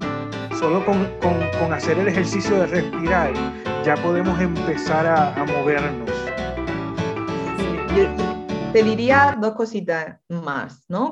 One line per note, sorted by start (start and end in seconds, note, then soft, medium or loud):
0.01 0.50 A1 medium
0.01 0.22 D3 medium
0.01 0.22 G3 medium
0.01 0.22 C4 medium
0.01 0.22 D4 medium
0.01 0.31 D4 medium
0.01 0.22 G4 medium
0.01 0.33 A4 medium
0.32 0.43 D3 medium
0.32 0.44 G3 medium
0.32 0.44 C4 medium
0.32 0.44 D4 medium
0.32 0.44 G4 medium
0.51 0.62 E4 medium
0.51 0.62 G4 medium
0.61 1.10 B1 medium
0.61 0.83 B2 medium
0.61 0.83 F#3 medium
0.61 0.83 B3 medium
0.61 0.83 D#4 medium
0.61 0.80 F#4 medium
0.61 0.83 F#4 medium
0.61 0.82 B4 loud
0.80 1.20 F#4 medium
0.80 1.20 A4 medium
0.92 1.04 B2 medium
0.92 1.04 F#3 medium
0.92 1.04 B3 medium
0.92 1.04 D#4 medium
0.92 1.04 F#4 medium
1.22 1.71 F#1 medium
1.22 1.43 B2 medium
1.22 1.43 F#3 medium
1.22 1.43 B3 medium
1.22 1.43 D#4 medium
1.22 1.40 F#4 medium
1.22 1.43 F#4 medium
1.22 1.40 B4 medium
1.41 1.70 B4 medium
1.41 1.72 D#5 loud
1.52 1.64 B2 medium
1.52 1.64 F#3 medium
1.52 1.64 B3 medium
1.52 1.64 D#4 medium
1.52 1.64 F#4 medium
1.70 1.82 D#4 medium
1.70 1.82 F#4 medium
1.82 2.07 A1 medium
1.82 2.03 C#3 medium
1.82 2.03 E3 soft
1.82 2.03 A3 medium
1.82 2.04 C#4 medium
1.82 2.29 E4 medium
1.82 2.31 G4 loud
1.82 2.04 A4 medium
2.14 2.39 A1 medium
2.14 2.25 C#3 medium
2.14 2.25 E3 medium
2.14 2.25 A3 medium
2.14 2.25 C#4 medium
2.14 2.26 A4 medium
2.32 2.43 E4 medium
2.32 2.44 G4 medium
2.45 2.70 B1 medium
2.45 2.64 C#3 medium
2.45 2.65 E3 medium
2.45 2.65 A3 medium
2.45 2.65 C#4 medium
2.45 2.73 E4 medium
2.45 2.72 A4 medium
2.45 2.65 A4 medium
2.75 3.00 C#2 medium
2.75 2.86 C#3 medium
2.75 2.86 E3 medium
2.75 2.86 A3 medium
2.75 2.86 C#4 medium
2.75 2.86 A4 medium
2.93 2.99 E4 medium
2.93 2.98 G4 medium
3.05 3.53 D2 medium
3.05 3.25 D3 medium
3.05 3.25 A3 medium
3.05 3.25 C4 medium
3.05 3.25 F#4 medium
3.05 3.23 F#4 medium
3.05 3.26 A4 medium
3.05 3.23 B4 loud
3.24 3.63 F#4 medium
3.24 3.65 A4 medium
3.35 3.46 D3 medium
3.35 3.46 A3 medium
3.35 3.46 C4 medium
3.35 3.46 F#4 medium
3.35 3.47 A4 medium
3.65 4.14 A1 medium
3.65 3.85 D3 medium
3.65 3.85 A3 medium
3.65 3.85 C4 medium
3.65 3.86 F#4 medium
3.65 3.85 A4 medium
3.65 3.83 A4 medium
3.65 3.83 C5 medium
3.86 4.13 B4 medium
3.86 4.16 D5 loud
3.96 4.06 D3 medium
3.96 4.07 A3 medium
3.96 4.07 C4 medium
3.96 4.07 F#4 medium
3.96 4.07 A4 medium
4.15 4.24 D4 medium
4.15 4.24 F#4 medium
4.25 4.74 D2 medium
4.25 4.45 D3 medium
4.25 4.45 F#3 medium
4.25 4.46 A3 medium
4.25 4.71 D4 medium
4.25 4.46 D4 medium
4.25 4.74 F#4 loud
4.25 4.46 F#4 medium
4.55 4.67 D3 medium
4.55 4.67 F#3 medium
4.55 4.67 A3 medium
4.55 4.67 D4 medium
4.55 4.67 F#4 medium
4.75 4.85 D4 medium
4.75 4.86 F#4 medium
4.86 5.34 A1 medium
4.86 5.06 D3 medium
4.86 5.06 F#3 medium
4.86 5.06 A3 medium
4.86 5.06 D4 medium
4.86 5.14 F#4 medium
4.86 5.07 F#4 medium
4.86 5.14 A4 loud
5.16 5.27 D3 medium
5.16 5.27 F#3 medium
5.16 5.28 A3 medium
5.16 5.28 D4 medium
5.16 5.28 F#4 medium
5.37 5.47 D4 medium
5.37 5.47 F#4 medium
5.46 5.70 E2 medium
5.46 5.67 E3 medium
5.46 5.67 G3 medium
5.46 5.67 B3 medium
5.46 5.67 F#4 medium
5.46 5.65 G4 medium
5.46 5.65 B4 loud
5.68 6.05 F#4 medium
5.68 6.05 A4 medium
5.77 6.02 D2 medium
5.77 5.88 E3 medium
5.77 5.88 G3 medium
5.77 5.88 B3 medium
5.77 5.89 F#4 medium
6.07 6.33 C2 medium
6.07 6.27 E3 medium
6.07 6.28 G3 medium
6.07 6.28 B3 medium
6.07 6.28 F#4 medium
6.07 6.25 G4 medium
6.07 6.26 B4 medium
6.27 6.55 C5 medium
6.27 6.54 E5 loud
6.37 6.63 B1 medium
6.37 6.48 E3 medium
6.37 6.48 G3 medium
6.37 6.49 B3 medium
6.37 6.49 F#4 medium
6.57 6.66 E4 medium
6.57 6.66 G4 medium
6.67 6.92 A1 medium
6.67 6.87 E3 medium
6.67 6.87 G3 medium
6.67 6.88 C#4 medium
6.67 7.13 E4 medium
6.67 6.88 E4 medium
6.67 7.13 G4 medium
6.67 6.88 A4 medium
6.97 7.23 A1 medium
6.97 7.08 E3 medium
6.97 7.09 G3 medium
6.97 7.09 C#4 medium
6.97 7.09 E4 medium
6.97 7.09 A4 medium
7.16 7.45 E4 medium
7.16 7.46 G4 loud
7.27 7.53 B1 medium
7.27 7.48 E3 medium
7.27 7.48 G3 medium
7.27 7.48 C#4 medium
7.27 7.48 E4 medium
7.27 7.48 A4 medium
7.46 7.57 F#4 medium
7.46 7.58 A4 medium
7.58 7.83 C#2 medium
7.58 7.69 E3 medium
7.58 7.69 G3 medium
7.58 7.70 C#4 medium
7.58 7.76 E4 medium
7.58 7.70 E4 medium
7.58 7.77 G4 medium
7.58 7.70 A4 medium
7.77 7.88 F#4 medium
7.77 7.89 A4 medium
7.88 8.36 D2 medium
7.88 8.08 D3 medium
7.88 8.09 F#3 medium
7.88 8.09 A3 medium
7.88 8.09 D4 medium
7.88 8.95 D4 medium
7.88 8.09 F#4 medium
7.88 8.63 F#4 loud
8.18 8.30 D3 medium
8.18 8.30 F#3 medium
8.18 8.30 A3 medium
8.18 8.30 D4 medium
8.18 8.30 F#4 medium
8.49 8.75 B1 medium
8.49 8.69 D3 medium
8.49 8.69 F#3 medium
8.49 8.69 A3 medium
8.49 8.70 D4 medium
8.49 8.70 F#4 medium
8.63 8.95 E4 loud
8.79 9.05 A1 medium
8.79 8.90 D3 medium
8.79 8.91 F#3 medium
8.79 8.91 A3 medium
8.79 8.91 D4 medium
8.79 8.91 F#4 medium
9.09 9.34 G1 loud
9.09 9.30 D3 medium
9.09 9.30 F#3 medium
9.09 9.30 B3 medium
9.09 9.27 D4 medium
9.09 9.30 D4 medium
9.09 9.30 G4 medium
9.09 9.28 G4 medium
9.29 9.34 D4 medium
9.29 9.34 F#4 medium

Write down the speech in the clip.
solo con, con, con, hacer el ejercicio de respirar, ya podemos empezar a, a movernos. Sí, yo, te diría dos cositas más, ¿no?